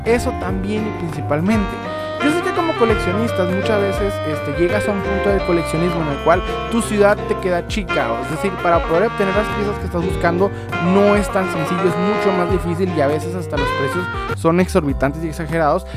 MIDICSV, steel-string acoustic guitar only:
0, 0, Header, 1, 2, 480
1, 0, Start_track
1, 0, Tempo, 355872
1, 548, Time_signature, 4, 2, 24, 8
1, 19339, End_track
2, 0, Start_track
2, 0, Title_t, "Steel-string acoustic guitar"
2, 0, Program_c, 0, 25
2, 0, Note_on_c, 0, 41, 87
2, 75, Note_on_c, 0, 53, 90
2, 81, Note_on_c, 0, 56, 93
2, 93, Note_on_c, 0, 62, 89
2, 102, Note_on_c, 0, 65, 94
2, 349, Note_off_c, 0, 65, 0
2, 350, Note_off_c, 0, 53, 0
2, 354, Note_off_c, 0, 56, 0
2, 360, Note_off_c, 0, 62, 0
2, 365, Note_on_c, 0, 65, 63
2, 382, Note_on_c, 0, 62, 52
2, 513, Note_off_c, 0, 41, 0
2, 544, Note_off_c, 0, 65, 0
2, 552, Note_off_c, 0, 62, 0
2, 556, Note_on_c, 0, 46, 86
2, 1018, Note_on_c, 0, 53, 85
2, 1032, Note_on_c, 0, 56, 90
2, 1035, Note_on_c, 0, 62, 96
2, 1047, Note_on_c, 0, 65, 99
2, 1302, Note_off_c, 0, 53, 0
2, 1308, Note_off_c, 0, 65, 0
2, 1309, Note_off_c, 0, 56, 0
2, 1311, Note_off_c, 0, 62, 0
2, 1324, Note_on_c, 0, 65, 57
2, 1343, Note_on_c, 0, 62, 45
2, 1475, Note_off_c, 0, 46, 0
2, 1503, Note_off_c, 0, 65, 0
2, 1513, Note_off_c, 0, 62, 0
2, 1519, Note_on_c, 0, 44, 85
2, 1962, Note_off_c, 0, 44, 0
2, 1967, Note_on_c, 0, 43, 93
2, 2440, Note_off_c, 0, 43, 0
2, 2464, Note_on_c, 0, 41, 87
2, 2946, Note_on_c, 0, 51, 85
2, 2961, Note_on_c, 0, 57, 89
2, 2964, Note_on_c, 0, 60, 89
2, 2965, Note_on_c, 0, 65, 92
2, 3227, Note_off_c, 0, 51, 0
2, 3230, Note_off_c, 0, 65, 0
2, 3235, Note_off_c, 0, 57, 0
2, 3236, Note_off_c, 0, 60, 0
2, 3246, Note_on_c, 0, 65, 60
2, 3258, Note_on_c, 0, 60, 49
2, 3390, Note_off_c, 0, 41, 0
2, 3425, Note_off_c, 0, 65, 0
2, 3430, Note_on_c, 0, 48, 91
2, 3431, Note_off_c, 0, 60, 0
2, 3915, Note_on_c, 0, 51, 86
2, 3921, Note_on_c, 0, 57, 96
2, 3933, Note_on_c, 0, 60, 93
2, 3940, Note_on_c, 0, 65, 96
2, 4353, Note_off_c, 0, 48, 0
2, 4374, Note_off_c, 0, 51, 0
2, 4377, Note_off_c, 0, 57, 0
2, 4383, Note_off_c, 0, 60, 0
2, 4387, Note_off_c, 0, 65, 0
2, 4412, Note_on_c, 0, 41, 79
2, 4872, Note_on_c, 0, 51, 85
2, 4879, Note_on_c, 0, 57, 89
2, 4886, Note_on_c, 0, 60, 88
2, 4892, Note_on_c, 0, 65, 102
2, 5151, Note_off_c, 0, 51, 0
2, 5155, Note_off_c, 0, 57, 0
2, 5158, Note_off_c, 0, 60, 0
2, 5161, Note_off_c, 0, 65, 0
2, 5176, Note_on_c, 0, 65, 58
2, 5194, Note_on_c, 0, 60, 46
2, 5325, Note_off_c, 0, 41, 0
2, 5351, Note_off_c, 0, 65, 0
2, 5360, Note_off_c, 0, 60, 0
2, 5362, Note_on_c, 0, 43, 83
2, 5818, Note_off_c, 0, 43, 0
2, 5846, Note_on_c, 0, 45, 88
2, 6301, Note_off_c, 0, 45, 0
2, 6318, Note_on_c, 0, 46, 82
2, 6792, Note_on_c, 0, 53, 93
2, 6798, Note_on_c, 0, 56, 92
2, 6806, Note_on_c, 0, 62, 100
2, 6808, Note_on_c, 0, 65, 104
2, 7049, Note_off_c, 0, 65, 0
2, 7065, Note_on_c, 0, 65, 51
2, 7070, Note_off_c, 0, 62, 0
2, 7072, Note_off_c, 0, 53, 0
2, 7075, Note_off_c, 0, 56, 0
2, 7086, Note_on_c, 0, 62, 46
2, 7238, Note_off_c, 0, 46, 0
2, 7257, Note_off_c, 0, 65, 0
2, 7262, Note_on_c, 0, 41, 97
2, 7267, Note_off_c, 0, 62, 0
2, 7752, Note_on_c, 0, 53, 88
2, 7754, Note_on_c, 0, 56, 87
2, 7765, Note_on_c, 0, 62, 90
2, 7772, Note_on_c, 0, 65, 101
2, 8032, Note_off_c, 0, 53, 0
2, 8033, Note_off_c, 0, 56, 0
2, 8034, Note_off_c, 0, 65, 0
2, 8039, Note_off_c, 0, 62, 0
2, 8050, Note_on_c, 0, 65, 60
2, 8078, Note_on_c, 0, 62, 44
2, 8191, Note_off_c, 0, 41, 0
2, 8230, Note_off_c, 0, 65, 0
2, 8242, Note_on_c, 0, 41, 93
2, 8243, Note_off_c, 0, 62, 0
2, 8722, Note_on_c, 0, 51, 81
2, 8725, Note_on_c, 0, 57, 96
2, 8733, Note_on_c, 0, 60, 90
2, 8740, Note_on_c, 0, 65, 99
2, 8992, Note_off_c, 0, 65, 0
2, 8998, Note_off_c, 0, 51, 0
2, 8999, Note_off_c, 0, 57, 0
2, 9003, Note_off_c, 0, 60, 0
2, 9008, Note_on_c, 0, 65, 59
2, 9027, Note_on_c, 0, 60, 51
2, 9161, Note_off_c, 0, 41, 0
2, 9189, Note_off_c, 0, 65, 0
2, 9198, Note_off_c, 0, 60, 0
2, 9206, Note_on_c, 0, 48, 92
2, 9669, Note_on_c, 0, 51, 90
2, 9684, Note_on_c, 0, 57, 82
2, 9685, Note_on_c, 0, 60, 90
2, 9686, Note_on_c, 0, 65, 97
2, 9925, Note_off_c, 0, 65, 0
2, 9941, Note_on_c, 0, 65, 57
2, 9951, Note_off_c, 0, 51, 0
2, 9952, Note_off_c, 0, 60, 0
2, 9959, Note_off_c, 0, 57, 0
2, 9969, Note_on_c, 0, 60, 52
2, 10123, Note_off_c, 0, 48, 0
2, 10135, Note_off_c, 0, 65, 0
2, 10145, Note_on_c, 0, 46, 84
2, 10149, Note_off_c, 0, 60, 0
2, 10624, Note_on_c, 0, 53, 89
2, 10635, Note_on_c, 0, 56, 90
2, 10637, Note_on_c, 0, 62, 88
2, 10646, Note_on_c, 0, 65, 93
2, 10887, Note_off_c, 0, 65, 0
2, 10903, Note_on_c, 0, 65, 58
2, 10909, Note_off_c, 0, 53, 0
2, 10909, Note_off_c, 0, 62, 0
2, 10915, Note_off_c, 0, 56, 0
2, 10926, Note_on_c, 0, 62, 44
2, 11072, Note_off_c, 0, 46, 0
2, 11096, Note_off_c, 0, 65, 0
2, 11096, Note_on_c, 0, 48, 88
2, 11108, Note_off_c, 0, 62, 0
2, 11567, Note_off_c, 0, 48, 0
2, 11584, Note_on_c, 0, 50, 94
2, 12051, Note_off_c, 0, 50, 0
2, 12069, Note_on_c, 0, 51, 93
2, 12537, Note_off_c, 0, 51, 0
2, 12553, Note_on_c, 0, 51, 86
2, 12566, Note_on_c, 0, 55, 85
2, 12570, Note_on_c, 0, 67, 104
2, 12575, Note_on_c, 0, 61, 93
2, 12833, Note_off_c, 0, 51, 0
2, 12834, Note_off_c, 0, 67, 0
2, 12840, Note_off_c, 0, 55, 0
2, 12844, Note_off_c, 0, 61, 0
2, 12850, Note_on_c, 0, 67, 54
2, 12871, Note_on_c, 0, 61, 51
2, 13027, Note_on_c, 0, 46, 93
2, 13030, Note_off_c, 0, 67, 0
2, 13040, Note_off_c, 0, 61, 0
2, 13492, Note_on_c, 0, 51, 83
2, 13503, Note_on_c, 0, 55, 91
2, 13512, Note_on_c, 0, 61, 105
2, 13519, Note_on_c, 0, 67, 110
2, 13778, Note_off_c, 0, 67, 0
2, 13783, Note_off_c, 0, 51, 0
2, 13788, Note_off_c, 0, 55, 0
2, 13793, Note_off_c, 0, 61, 0
2, 13795, Note_on_c, 0, 67, 65
2, 13811, Note_on_c, 0, 61, 50
2, 13953, Note_off_c, 0, 46, 0
2, 13982, Note_off_c, 0, 67, 0
2, 13990, Note_off_c, 0, 61, 0
2, 14002, Note_on_c, 0, 46, 82
2, 14479, Note_on_c, 0, 53, 81
2, 14481, Note_on_c, 0, 56, 106
2, 14495, Note_on_c, 0, 62, 98
2, 14495, Note_on_c, 0, 65, 102
2, 14752, Note_off_c, 0, 65, 0
2, 14756, Note_off_c, 0, 53, 0
2, 14757, Note_off_c, 0, 56, 0
2, 14764, Note_off_c, 0, 62, 0
2, 14768, Note_on_c, 0, 65, 57
2, 14798, Note_on_c, 0, 62, 49
2, 14920, Note_off_c, 0, 46, 0
2, 14947, Note_on_c, 0, 41, 91
2, 14948, Note_off_c, 0, 65, 0
2, 14963, Note_off_c, 0, 62, 0
2, 15425, Note_on_c, 0, 53, 92
2, 15433, Note_on_c, 0, 56, 91
2, 15443, Note_on_c, 0, 62, 89
2, 15447, Note_on_c, 0, 65, 94
2, 15699, Note_off_c, 0, 65, 0
2, 15708, Note_off_c, 0, 53, 0
2, 15712, Note_off_c, 0, 56, 0
2, 15715, Note_on_c, 0, 65, 57
2, 15717, Note_off_c, 0, 62, 0
2, 15736, Note_on_c, 0, 62, 49
2, 15872, Note_off_c, 0, 41, 0
2, 15898, Note_on_c, 0, 46, 87
2, 15901, Note_off_c, 0, 65, 0
2, 15912, Note_off_c, 0, 62, 0
2, 16370, Note_on_c, 0, 53, 95
2, 16373, Note_on_c, 0, 56, 91
2, 16378, Note_on_c, 0, 62, 97
2, 16390, Note_on_c, 0, 65, 102
2, 16660, Note_off_c, 0, 53, 0
2, 16661, Note_off_c, 0, 56, 0
2, 16664, Note_off_c, 0, 62, 0
2, 16670, Note_off_c, 0, 65, 0
2, 16689, Note_on_c, 0, 65, 57
2, 16711, Note_on_c, 0, 62, 51
2, 16826, Note_off_c, 0, 46, 0
2, 16867, Note_off_c, 0, 65, 0
2, 16878, Note_off_c, 0, 62, 0
2, 16878, Note_on_c, 0, 41, 93
2, 17349, Note_on_c, 0, 53, 91
2, 17366, Note_on_c, 0, 56, 93
2, 17369, Note_on_c, 0, 62, 86
2, 17377, Note_on_c, 0, 65, 100
2, 17610, Note_off_c, 0, 65, 0
2, 17626, Note_on_c, 0, 65, 55
2, 17629, Note_off_c, 0, 53, 0
2, 17629, Note_off_c, 0, 62, 0
2, 17637, Note_off_c, 0, 56, 0
2, 17645, Note_on_c, 0, 62, 46
2, 17795, Note_off_c, 0, 41, 0
2, 17815, Note_off_c, 0, 65, 0
2, 17822, Note_on_c, 0, 51, 92
2, 17824, Note_off_c, 0, 62, 0
2, 18280, Note_off_c, 0, 51, 0
2, 18296, Note_on_c, 0, 51, 95
2, 18310, Note_on_c, 0, 55, 93
2, 18316, Note_on_c, 0, 61, 93
2, 18320, Note_on_c, 0, 67, 89
2, 18581, Note_off_c, 0, 51, 0
2, 18588, Note_off_c, 0, 55, 0
2, 18589, Note_off_c, 0, 67, 0
2, 18591, Note_off_c, 0, 61, 0
2, 18605, Note_on_c, 0, 67, 67
2, 18627, Note_on_c, 0, 61, 55
2, 18774, Note_on_c, 0, 46, 91
2, 18783, Note_off_c, 0, 67, 0
2, 18794, Note_off_c, 0, 61, 0
2, 19257, Note_on_c, 0, 51, 100
2, 19264, Note_on_c, 0, 55, 89
2, 19275, Note_on_c, 0, 61, 95
2, 19284, Note_on_c, 0, 67, 97
2, 19339, Note_off_c, 0, 46, 0
2, 19339, Note_off_c, 0, 51, 0
2, 19339, Note_off_c, 0, 55, 0
2, 19339, Note_off_c, 0, 61, 0
2, 19339, Note_off_c, 0, 67, 0
2, 19339, End_track
0, 0, End_of_file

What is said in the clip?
Eso también y principalmente. Yo sé que como coleccionistas muchas veces este, llegas a un punto del coleccionismo en el cual tu ciudad te queda chica. Es decir, para poder obtener las piezas que estás buscando no es tan sencillo, es mucho más difícil y a veces hasta los precios son exorbitantes y exagerados.